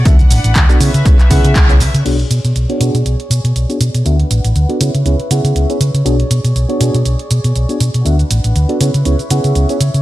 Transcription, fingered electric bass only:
X:1
M:4/4
L:1/16
Q:"Swing 16ths" 1/4=120
K:Bdor
V:1 name="Fingered electric bass" clef=bass
D,, z A,,, A,,, z2 C, C, C,, z C, C, C,,2 C, C, | B,,, z B,, B,, B,,, z B,, B,, B,,, z B,, B,, B,,, z B,, B,, | D,, z A,,, A,,, D,, z C, C, C,, z C, C, C,, z C, C, | B,,, z B,, B,, B,,, z B,, B,, B,,, z B,, B,, B,,, z B,, B,, |
D,, z A,,, A,,, D,, z C, C, C,, z C, C, C,, z C, C, |]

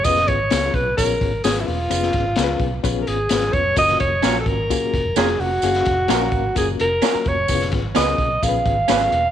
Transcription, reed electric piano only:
X:1
M:4/4
L:1/8
Q:1/4=129
K:F#
V:1 name="Reed electric piano"
[B,CEGB] z [B,C=E^EGc] z [B,CEGc] z [B,CEGB] z | [B,CEGB] z [B,CEGAB] z [B,CEGB] z [B,CEGB] z | [A,CEFA] z [A,CEFA] z [A,CEFG] z [A,CEFA] z | [A,CFGe] z [A,CFGAe] z [A,CEFA] z [A,CEFA] z |
[B,C=E^EGB] z [B,CEGA] z [B,CEGAB] z [B,CEGB] z |]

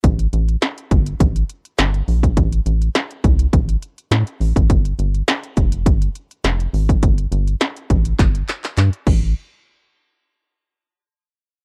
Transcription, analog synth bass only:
X:1
M:4/4
L:1/16
Q:1/4=103
K:Am
V:1 name="Analog synth bass" clef=bass
A,,,2 A,,,2 z2 G,,,2 A,,,2 z2 G,,,2 _B,,,2 | A,,,2 A,,,2 z2 C,,2 A,,,2 z2 A,, z A,,, ^G,,, | G,,,2 G,,,2 z2 F,,,2 G,,,2 z2 F,,,2 ^G,,,2 | G,,,2 G,,,2 z2 A,,,2 G,,,2 z2 G,, z A,,,2 |
z16 |]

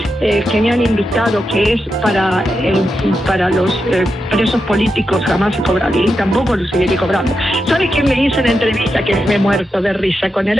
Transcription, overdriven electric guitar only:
X:1
M:4/4
L:1/8
Q:"Swing" 1/4=150
K:Dmix
V:1 name="Overdriven electric guitar"
z2 [D,F,CE] z [D,F,CE] z [D,F,CE] z | z2 [D,F,CE] z [D,F,CE] z [D,F,CE] z | z2 [G,B,=FA] z [G,B,FA] z [G,B,FA] z | z2 [G,B,=FA] z [G,B,FA] z [G,B,FA] z |
z2 [D,F,CE] z [D,F,CE] z [D,F,CE] z | z2 [D,F,CE] z [D,F,CE] z [D,F,CE] z |]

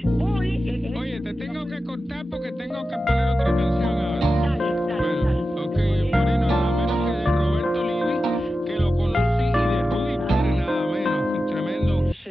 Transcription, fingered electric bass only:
X:1
M:4/4
L:1/16
Q:"Swing 16ths" 1/4=79
K:Cm
V:1 name="Fingered electric bass" clef=bass
B,,,16 | C,,6 D,,2 z3 C,, z2 G,,,2 | C,,6 D,,2 z6 F,,,2 | B,,,6 C,,2 z6 F,,,2 |]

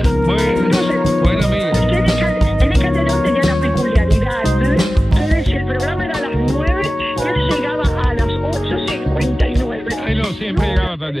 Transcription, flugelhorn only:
X:1
M:4/4
L:1/16
Q:"Swing 16ths" 1/4=88
K:F#
V:1 name="Flugelhorn"
A4 c4 d4 d4 | c6 ^B B6- B z2 | F4 A2 c4 B4 A2 | A2 G2 F6 z4 A2 |]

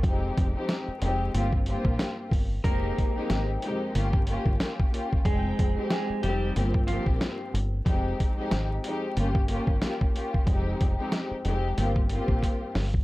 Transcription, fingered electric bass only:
X:1
M:4/4
L:1/16
Q:"Swing 16ths" 1/4=92
K:Fm
V:1 name="Fingered electric bass" clef=bass
F,,,2 F,,, z3 F,,,2 G,,,3 B,,, z2 G,,,2 | F,,,2 z2 A,,,2 z2 G,,,3 G,,, z4 | F,,,2 F,,, z3 F,,,2 G,,,3 B,,, z2 G,,,2 | F,,,2 z2 A,,,2 z2 G,,,3 G,,, z4 |
F,,,2 F,,, z3 F,,,2 G,,,3 B,,, z2 G,,,2 |]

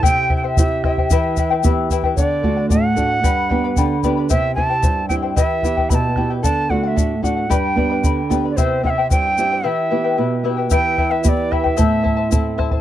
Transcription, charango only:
X:1
M:2/4
L:1/16
Q:1/4=112
K:Em
V:1 name="Charango"
[EGceg]2 [Eceg] [Ecg] [Eceg]2 [Eceg] [Ecg] | [EGBeg]2 [EBeg] [EBg] [EBeg]2 [EBeg] [EBg] | [Adf]2 [Adf] [df] [Adf]2 [Adf] [df] | [GBdgb]2 [Bdgb] [Bdb] [Bdgb]2 [Bdgb] [Bdb] |
[EGceg]2 [Eceg] [Ecg] [Eceg]2 [Eceg] [Ecg] | [EGBeg]2 [EBeg] [EBg] [EBeg]2 [EBeg] [EBg] | [Adf]2 [Adf] [df] [Adf]2 [Adf] [df] | [GBdgb]2 [Bdgb] [Bdb] [Bdgb]2 [Bdgb] [Bdb] |
[EGceg]2 [Eceg] [Ecg] [Eceg]2 [Eceg] [Ecg] | [EGBeg]2 [EBeg] [EBg] [EBeg]2 [EBeg] [EBg] | [EGBeg]2 [EBeg] [EBg] [EBeg]2 [EBeg] [EBg] | [EAcea]2 [Ecea] [Eca] [Ecea]2 [Ecea] [Eca] |]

